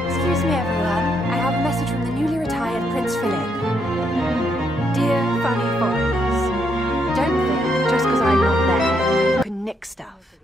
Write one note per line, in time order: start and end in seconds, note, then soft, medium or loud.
0.00 0.45 F3 soft
0.00 0.59 C#4 soft
0.00 0.54 F4 soft
0.00 0.64 A#4 soft
0.05 0.60 F1 medium
0.05 0.60 F2 soft
0.05 0.61 F3 medium
0.05 0.61 C#4 soft
0.05 0.61 F4 soft
0.05 0.61 A#4 soft
0.05 0.25 C5 medium
0.26 0.65 C#5 medium
0.46 4.36 F3 soft
0.51 1.19 D#4 soft
0.56 1.14 F4 soft
0.60 1.23 F1 soft
0.60 1.24 C5 soft
0.64 1.23 F2 soft
0.64 1.24 F3 soft
0.64 1.25 D#4 soft
0.64 1.23 F4 soft
0.64 1.25 C5 soft
0.64 1.23 A5 medium
1.06 2.38 A#2 soft
1.11 2.64 C#4 soft
1.15 4.75 F4 soft
1.20 2.83 A#4 soft
1.24 2.25 A#1 soft
1.24 2.25 A#2 soft
1.24 1.80 F3 soft
1.24 1.81 C#4 soft
1.24 2.23 F4 soft
1.24 2.23 A#4 soft
1.24 1.84 F5 medium
1.85 1.93 A#3 soft
2.05 2.25 G#3 soft
2.26 2.45 A#3 soft
2.45 2.52 C#2 soft
2.45 3.61 A#2 soft
2.45 2.53 C#3 medium
2.45 3.00 A#3 soft
2.45 2.53 C#4 medium
2.45 2.66 C#4 medium
2.45 2.63 C#5 soft
2.64 3.03 F2 soft
2.64 3.03 F3 soft
2.64 3.63 C#4 soft
2.64 3.03 F4 soft
2.64 3.04 F4 medium
2.64 3.03 F5 soft
2.84 3.41 A#4 soft
3.02 3.23 A#2 soft
3.02 3.11 A#3 medium
3.02 3.62 C#4 soft
3.02 3.22 A#4 soft
3.02 3.25 A#4 medium
3.02 3.63 C#5 soft
3.02 3.23 A#5 medium
3.22 3.62 G#2 soft
3.22 3.61 G#3 medium
3.22 3.60 G#4 soft
3.22 3.64 G#4 medium
3.22 7.10 F5 soft
3.22 3.61 G#5 soft
3.43 3.63 A#4 soft
3.60 3.81 A2 medium
3.60 4.16 A#2 soft
3.60 4.76 A#2 soft
3.60 3.80 A3 medium
3.60 4.75 C4 soft
3.60 3.80 A4 medium
3.60 3.81 A4 medium
3.60 3.70 A5 medium
3.80 4.20 F2 soft
3.80 4.19 F3 medium
3.80 4.79 C4 soft
3.80 4.18 F4 medium
3.80 4.19 F4 medium
3.80 4.19 F5 soft
4.00 4.56 A4 soft
4.18 4.39 D#2 soft
4.18 4.39 D#3 medium
4.18 4.38 D#4 medium
4.18 4.29 D#4 medium
4.18 4.79 C5 soft
4.18 4.39 D#5 medium
4.38 4.58 F2 soft
4.38 4.58 F3 medium
4.38 4.58 F4 soft
4.38 4.48 F4 medium
4.38 4.79 D#5 soft
4.38 4.58 F5 soft
4.57 4.78 D#2 medium
4.57 4.78 D#3 soft
4.57 4.77 D#4 medium
4.57 4.68 D#4 soft
4.57 4.79 A4 soft
4.57 4.66 D#5 soft
4.77 5.29 A#1 medium
4.77 5.95 A#2 soft
4.77 5.32 A#2 medium
4.77 6.47 A#3 medium
4.77 4.99 C#4 medium
4.77 4.96 C#5 medium
4.96 8.24 A#3 soft
4.96 5.53 A#3 soft
4.96 5.37 F4 medium
4.96 5.54 A#4 soft
4.96 5.54 C#5 soft
4.96 5.35 F5 medium
5.15 5.72 A#4 soft
5.34 5.87 A#1 soft
5.34 6.10 C#4 soft
5.34 5.55 A#4 medium
5.34 5.54 A#5 medium
5.54 5.92 A#3 soft
5.54 5.95 G#4 medium
5.54 5.92 A#4 soft
5.54 6.48 C#5 soft
5.54 5.92 C#5 soft
5.54 5.93 G#5 medium
5.73 6.30 A#4 soft
5.92 6.44 C#2 medium
5.92 7.10 C#3 soft
5.92 6.11 A#3 soft
5.92 6.12 A#4 soft
5.92 6.15 A#4 medium
5.92 6.11 C#5 soft
5.92 6.12 A#5 medium
6.11 6.69 A#3 soft
6.11 7.09 C#4 soft
6.11 6.52 F#4 medium
6.11 6.69 A#4 soft
6.11 6.69 C#5 soft
6.11 6.51 F#5 medium
6.31 6.87 A#4 soft
6.49 7.02 C#2 medium
6.49 6.70 G#3 medium
6.49 7.10 F4 medium
6.49 7.09 C#5 soft
6.49 7.07 F5 medium
6.69 6.89 A#3 medium
6.69 7.08 A#3 medium
6.69 7.08 A#4 soft
6.69 7.08 C#5 soft
6.69 9.43 A#5 soft
6.89 6.97 C#4 medium
6.89 7.45 A#4 soft
7.08 7.59 D#2 medium
7.08 8.24 D#3 medium
7.08 9.33 C4 medium
7.08 7.29 D#4 medium
7.08 7.27 D#5 medium
7.26 7.83 A#3 medium
7.26 8.40 C4 soft
7.26 7.82 F#4 soft
7.26 7.67 F#4 medium
7.26 7.82 C5 medium
7.26 7.65 F#5 medium
7.46 8.01 A#4 soft
7.65 8.16 D#2 medium
7.65 8.59 C5 soft
7.65 7.84 C5 medium
7.65 7.84 C6 medium
7.83 8.21 A#3 medium
7.83 8.21 F#4 soft
7.83 8.03 A#4 medium
7.83 8.21 C5 medium
7.83 8.24 F#5 soft
7.83 8.03 A#5 medium
8.03 8.24 G#4 medium
8.03 9.43 A#4 soft
8.03 8.22 G#5 medium
8.21 8.73 E2 medium
8.21 9.39 E3 medium
8.21 8.40 G3 medium
8.21 8.40 G4 medium
8.21 8.44 G4 loud
8.21 8.41 C5 soft
8.21 8.41 G5 medium
8.41 8.98 G3 medium
8.41 9.39 C4 soft
8.41 8.98 G4 medium
8.41 8.79 A#4 medium
8.41 8.98 C5 medium
8.41 8.79 A#5 medium
8.60 9.17 C5 soft
8.79 9.31 E2 medium
8.79 9.39 G4 soft
8.79 8.98 E5 medium
8.79 8.87 E6 medium
8.98 9.37 G3 medium
8.98 9.37 G4 medium
8.98 9.37 C5 medium
8.98 9.39 C5 medium
8.98 9.39 G5 medium
8.98 9.36 C6 medium
9.18 9.39 C5 medium
9.37 9.43 F2 medium
9.37 9.43 F3 medium
9.37 9.43 A#3 medium
9.37 9.43 C4 loud
9.37 9.43 F4 medium
9.37 9.43 C5 medium
9.37 9.43 C#5 medium